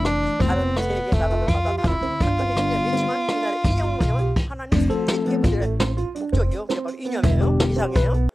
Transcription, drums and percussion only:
0.05 cross-stick, closed hi-hat
0.23 closed hi-hat
0.40 kick, closed hi-hat
0.59 closed hi-hat
0.76 cross-stick, closed hi-hat
0.94 closed hi-hat
1.12 kick, closed hi-hat
1.30 closed hi-hat
1.48 kick, closed hi-hat
1.66 closed hi-hat
1.84 kick, closed hi-hat
2.02 closed hi-hat
2.20 kick, closed hi-hat
2.39 closed hi-hat
2.56 cross-stick, closed hi-hat
2.75 closed hi-hat
2.92 closed hi-hat
3.10 closed hi-hat
3.28 cross-stick, closed hi-hat
3.47 closed hi-hat
3.64 kick, closed hi-hat
3.83 closed hi-hat
4.00 kick, closed hi-hat
4.18 closed hi-hat
4.36 kick, crash
4.71 kick, crash
4.90 closed hi-hat
5.08 snare, closed hi-hat
5.26 closed hi-hat
5.44 kick, closed hi-hat
5.62 closed hi-hat
5.80 snare, closed hi-hat
5.97 closed hi-hat
6.15 closed hi-hat
6.33 closed hi-hat
6.51 closed hi-hat
6.69 snare, closed hi-hat
6.88 closed hi-hat
7.05 closed hi-hat
7.23 kick, closed hi-hat
7.41 closed hi-hat
7.60 snare, closed hi-hat
7.78 closed hi-hat
7.95 kick, closed hi-hat
8.14 closed hi-hat

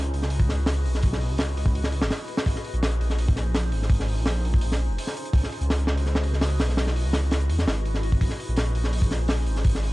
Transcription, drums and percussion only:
0.03 closed hi-hat
0.14 open hi-hat
0.22 snare
0.30 open hi-hat
0.40 kick
0.49 snare, open hi-hat
0.66 snare, open hi-hat
0.86 open hi-hat
0.94 snare
1.02 kick, open hi-hat
1.13 snare
1.21 open hi-hat
1.38 snare, open hi-hat
1.57 open hi-hat
1.66 kick
1.75 open hi-hat
1.84 snare
1.92 open hi-hat
2.02 snare
2.10 snare, open hi-hat
2.28 open hi-hat
2.37 snare, open hi-hat
2.46 kick, open hi-hat
2.55 snare
2.64 open hi-hat
2.74 closed hi-hat
2.83 snare, open hi-hat
2.91 closed hi-hat
3.01 open hi-hat
3.10 snare
3.19 open hi-hat
3.28 kick
3.36 snare, open hi-hat
3.55 snare, open hi-hat
3.72 open hi-hat
3.82 snare
3.90 kick, open hi-hat
4.00 snare
4.08 open hi-hat
4.25 snare, open hi-hat
4.45 open hi-hat
4.54 kick
4.61 open hi-hat
4.72 snare
4.98 open hi-hat
5.07 snare
5.17 open hi-hat
5.25 closed hi-hat
5.33 kick, open hi-hat
5.43 snare
5.52 open hi-hat
5.61 closed hi-hat
5.70 snare, open hi-hat
5.79 closed hi-hat
5.87 snare
5.97 open hi-hat
6.06 snare
6.15 snare
6.24 open hi-hat
6.33 snare
6.41 snare, open hi-hat
6.60 snare, open hi-hat
6.69 snare
6.77 snare, open hi-hat
6.87 snare
6.96 open hi-hat
7.13 snare, open hi-hat
7.31 snare, open hi-hat
7.41 closed hi-hat
7.50 open hi-hat
7.59 snare
7.68 snare, open hi-hat
7.77 closed hi-hat
7.85 open hi-hat
7.94 snare
8.03 open hi-hat
8.12 kick
8.21 kick, open hi-hat
8.29 snare
8.40 open hi-hat
8.48 closed hi-hat
8.56 snare, open hi-hat
8.66 closed hi-hat
8.75 open hi-hat
8.84 snare
8.93 open hi-hat
9.02 kick
9.11 snare, open hi-hat
9.28 snare, open hi-hat
9.46 open hi-hat
9.56 snare
9.64 kick, open hi-hat
9.75 snare
9.83 open hi-hat

